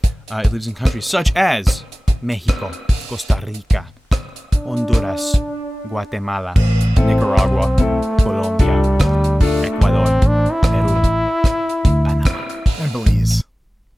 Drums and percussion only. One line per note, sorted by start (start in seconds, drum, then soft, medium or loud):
0.04 kick loud
0.04 closed hi-hat loud
0.28 closed hi-hat soft
0.44 kick loud
0.44 closed hi-hat medium
0.68 closed hi-hat soft
0.85 kick loud
0.85 cross-stick loud
0.85 closed hi-hat medium
1.10 closed hi-hat soft
1.26 kick medium
1.26 closed hi-hat medium
1.67 kick loud
1.67 cross-stick medium
1.67 closed hi-hat medium
1.92 closed hi-hat soft
2.08 kick medium
2.08 closed hi-hat medium
2.32 closed hi-hat soft
2.48 kick medium
2.48 cross-stick loud
2.48 closed hi-hat medium
2.73 closed hi-hat soft
2.89 kick medium
2.89 open hi-hat medium
3.30 kick loud
3.30 closed hi-hat medium
3.54 closed hi-hat soft
3.70 kick loud
3.70 closed hi-hat medium
4.12 kick loud
4.12 cross-stick loud
4.12 closed hi-hat medium
4.36 closed hi-hat soft
4.52 kick medium
4.52 closed hi-hat medium
4.77 closed hi-hat soft
4.93 kick loud
4.93 cross-stick medium
4.93 closed hi-hat medium
5.18 closed hi-hat soft
5.34 kick loud
5.34 closed hi-hat medium
6.56 kick loud
6.56 crash medium
6.81 closed hi-hat medium
6.96 kick loud
6.96 closed hi-hat medium
7.21 closed hi-hat soft
7.37 kick loud
7.37 cross-stick loud
7.37 closed hi-hat loud
7.62 closed hi-hat medium
7.78 kick loud
7.78 closed hi-hat medium
8.02 closed hi-hat soft
8.19 kick loud
8.19 closed hi-hat medium
8.43 closed hi-hat soft
8.59 kick loud
8.59 closed hi-hat medium
8.84 closed hi-hat soft
9.00 kick medium
9.00 cross-stick loud
9.00 closed hi-hat medium
9.24 closed hi-hat medium
9.40 kick loud
9.40 open hi-hat medium
9.66 closed hi-hat soft
9.81 kick loud
9.81 closed hi-hat loud
10.06 closed hi-hat medium
10.22 kick loud
10.22 closed hi-hat medium
10.46 closed hi-hat soft
10.63 kick loud
10.63 cross-stick loud
10.63 closed hi-hat medium
10.88 closed hi-hat medium
11.04 kick medium
11.04 closed hi-hat medium
11.44 kick loud
11.44 cross-stick medium
11.44 closed hi-hat medium
11.69 closed hi-hat soft
11.85 kick loud
11.85 closed hi-hat medium
12.09 closed hi-hat soft
12.25 kick loud
12.25 cross-stick loud
12.25 closed hi-hat medium
12.49 closed hi-hat soft
12.66 kick medium
12.66 open hi-hat loud
13.06 kick loud
13.06 closed hi-hat loud
13.31 closed hi-hat medium